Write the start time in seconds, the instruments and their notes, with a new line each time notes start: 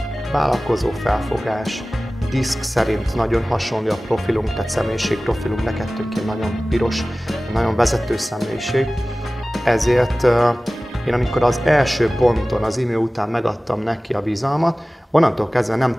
Already playing: fingered electric bass G#1, tonewheel organ G#3 C4 C#4 F4
0.00 electric slide guitar F5
0.11 electric slide guitar D#5, muted clean electric guitar stroke
0.24 fingered electric bass A#1, clean electric guitar F3 C4 C#4 G#4, electric slide guitar C#5, closed hi-hat
0.40 electric slide guitar A#4, muted clean electric guitar stroke
0.52 clean electric guitar F3 C4 C#4 G#4, tonewheel organ G#3 C4 C#4 D#4, electric slide guitar G#4, snare, closed hi-hat, tambourine
0.69 electric slide guitar F4
0.81 fingered electric bass G#1, electric slide guitar E4, muted clean electric guitar stroke, kick, closed hi-hat
0.96 electric slide guitar D#4, muted clean electric guitar stroke, snare
1.09 fingered electric bass A#1, clean electric guitar F3 C4 C#4 G#4, tonewheel organ G#3 C4 C#4 F4, electric slide guitar C#4, kick, closed hi-hat
1.26 electric slide guitar A#3
1.37 clean electric guitar F3 C4 C#4 G#4, electric slide guitar A#3, closed hi-hat
1.52 muted clean electric guitar stroke
1.65 tonewheel organ G#3 C4 C#4 F4, muted clean electric guitar stroke, snare, closed hi-hat, tambourine
1.80 muted clean electric guitar stroke, muted fingered electric bass stroke
1.93 fingered electric bass A#2, clean electric guitar F3 C4 C#4 G#4, kick, closed hi-hat
2.08 fingered electric bass G#1, muted clean electric guitar stroke
2.21 tonewheel organ G#3 C4 C#4 G#4, kick, closed hi-hat
2.36 muted clean electric guitar stroke
2.49 fingered electric bass A#1, clean electric guitar F3 C4 C#4 G#4, closed hi-hat
2.64 muted clean electric guitar stroke
2.77 fingered electric bass A#1, clean electric guitar F3 C4 C#4 G#4, tonewheel organ G#3 C4 C#4 F4, snare, closed hi-hat, tambourine
3.05 fingered electric bass G#1, muted clean electric guitar stroke, kick, closed hi-hat
3.20 muted clean electric guitar stroke
3.33 fingered electric bass F#1, clean electric guitar F3 A#3 C#4 F4, tonewheel organ G#3 A#3 C#4 F4, kick, closed hi-hat
3.61 clean electric guitar F3 A#3 C#4 F4, closed hi-hat
3.76 muted clean electric guitar stroke
3.90 tonewheel organ G#3 A#3 C#4 F4, muted clean electric guitar stroke, snare, closed hi-hat, tambourine
4.05 muted clean electric guitar stroke, muted fingered electric bass stroke
4.18 fingered electric bass F#2, clean electric guitar F3 A#3 C#4 F4, closed hi-hat
4.33 fingered electric bass F1, muted clean electric guitar stroke
4.46 tonewheel organ G#3 A#3 C#4 D#4, electric slide guitar F5, kick, closed hi-hat
4.61 electric slide guitar D#5, muted clean electric guitar stroke
4.74 fingered electric bass F#1, clean electric guitar F3 A#3 C#4 F4, electric slide guitar C#5, closed hi-hat
4.89 electric slide guitar A#4, muted clean electric guitar stroke
5.02 clean electric guitar F3 A#3 C#4 F4, tonewheel organ G#3 A#3 C#4 D#4, electric slide guitar G#4, snare, closed hi-hat, tambourine
5.20 electric slide guitar F4
5.30 fingered electric bass F#1, electric slide guitar D#4, muted clean electric guitar stroke, kick, closed hi-hat
5.45 electric slide guitar D#4, muted clean electric guitar stroke
5.58 fingered electric bass F1, clean electric guitar D#3 A3 C4 F4, tonewheel organ A3 C4 D#4 F4, electric slide guitar D#4, kick, closed hi-hat
5.77 electric slide guitar A3
5.86 clean electric guitar D#3 A3 C4 F4, electric slide guitar A3, closed hi-hat
6.01 muted clean electric guitar stroke
6.14 tonewheel organ A3 C4 D#4 F4, muted clean electric guitar stroke, snare, closed hi-hat, tambourine
6.29 muted clean electric guitar stroke, muted fingered electric bass stroke
6.42 fingered electric bass F2, clean electric guitar D#3 A3 C4 F4, closed hi-hat
6.58 fingered electric bass D#2
6.71 tonewheel organ A3 C4 D#4 F4, kick, closed hi-hat
6.85 muted clean electric guitar stroke
6.99 fingered electric bass F1, clean electric guitar D#3 A3 C4 F4, closed hi-hat
7.14 muted clean electric guitar stroke
7.27 clean electric guitar D#3 A3 C4 F4, tonewheel organ A3 C4 D#4 F4, electric slide guitar D#5, snare, closed hi-hat, tambourine
7.56 fingered electric bass F2, muted clean electric guitar stroke, kick, closed hi-hat
7.71 muted clean electric guitar stroke
7.84 fingered electric bass A#1, clean electric guitar F3 C4 C#4 G#4, tonewheel organ G#3 C4 C#4 F4, electric slide guitar C#5, kick, closed hi-hat
8.03 electric slide guitar D#5
8.12 clean electric guitar F3 C4 C#4 G#4, closed hi-hat
8.27 muted clean electric guitar stroke
8.40 tonewheel organ G#3 C4 C#4 F4, muted clean electric guitar stroke, snare, closed hi-hat, tambourine
8.55 electric slide guitar F5, muted clean electric guitar stroke, muted fingered electric bass stroke
8.68 fingered electric bass A#2, clean electric guitar F3 C4 C#4 G#4, closed hi-hat
8.83 fingered electric bass G#1, muted clean electric guitar stroke
8.88 electric slide guitar G#5
8.97 tonewheel organ G#3 C4 C#4 G#4, kick, closed hi-hat
9.12 muted clean electric guitar stroke
9.25 fingered electric bass A#1, clean electric guitar F3 C4 C#4 G#4, closed hi-hat
9.40 electric slide guitar A#5, muted clean electric guitar stroke
9.54 clean electric guitar F3 C4 C#4 G#4, tonewheel organ G#3 C4 C#4 F4, snare, closed hi-hat, tambourine
9.82 fingered electric bass G#1, electric slide guitar A#5, muted clean electric guitar stroke, kick, closed hi-hat
9.97 muted clean electric guitar stroke, snare
10.10 fingered electric bass A#1, clean electric guitar F3 C4 C#4 G#4, tonewheel organ G#3 C4 C#4 F4, kick, closed hi-hat
10.39 clean electric guitar F3 C4 C#4 G#4, closed hi-hat
10.53 muted clean electric guitar stroke
10.66 tonewheel organ G#3 C4 C#4 D#4, muted clean electric guitar stroke, snare, closed hi-hat, tambourine
10.81 muted clean electric guitar stroke, muted fingered electric bass stroke
10.94 fingered electric bass A#2, clean electric guitar F3 C4 C#4 G#4, kick, closed hi-hat
11.09 fingered electric bass G#1, muted clean electric guitar stroke
11.23 tonewheel organ G#3 C4 C#4 F4, electric slide guitar F5, kick, snare
11.38 muted clean electric guitar stroke
11.51 fingered electric bass A#1, clean electric guitar F3 C4 C#4 G#4, high tom
11.66 muted clean electric guitar stroke, high tom
11.79 clean electric guitar F3 C4 C#4 G#4, tonewheel organ G#3 C4 C#4 G#4, mid tom
12.08 fingered electric bass G#1, electric slide guitar G#5, muted clean electric guitar stroke, floor tom
12.22 muted clean electric guitar stroke, floor tom
12.36 fingered electric bass A#1, tonewheel organ G#3 A#3 C#4 F4, electric slide guitar C#5, kick, closed hi-hat
12.64 closed hi-hat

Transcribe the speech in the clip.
Vállalkozó felfogás, diszk szerint nagyon hasonló a profilunk, tehát személyiségprofilunk, nekettünk egy nagyon piros, egy nagyon vezető személyiség. Ezért én amikor az első ponton, az imő után megadtam neki a bizalmat, onnantól kezdve nem